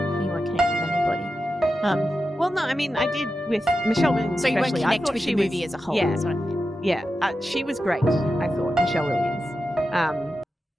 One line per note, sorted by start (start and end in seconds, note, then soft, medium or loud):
0.00 3.96 G2 soft
0.00 1.89 D3 soft
0.00 3.97 A#3 soft
0.00 3.97 F4 medium
0.00 0.55 D5 medium
0.59 1.64 F5 loud
1.62 2.91 D#5 medium
1.91 3.96 D3 soft
1.91 3.96 G3 soft
2.97 3.13 D5 medium
3.67 7.70 F5 loud
3.96 6.00 D2 medium
3.96 6.00 C3 medium
3.96 6.01 E3 medium
3.96 6.01 F3 medium
6.00 8.01 G2 soft
6.00 8.02 D#3 soft
6.00 8.05 G3 soft
6.00 8.05 B3 soft
6.00 8.05 F4 medium
7.03 7.52 C#5 soft
7.29 7.73 B4 soft
7.54 7.85 A#4 soft
7.79 8.14 G4 medium
8.02 10.43 C2 soft
8.02 10.43 G2 soft
8.02 10.43 D#3 soft
8.02 10.43 A#3 soft
8.06 10.43 D3 soft
8.06 10.43 F4 medium
8.06 8.78 D#5 medium
8.77 9.74 F5 loud
9.77 10.43 D#5 medium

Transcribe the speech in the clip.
you won't connect with anybody. Um, Well, no, I mean, I did with Michelle Williams. so you won't especially. Connect with she the movie was- as a whole. Yeah, That's what I meant. yeah, uh, she was great. I thought Michelle Williams. Um,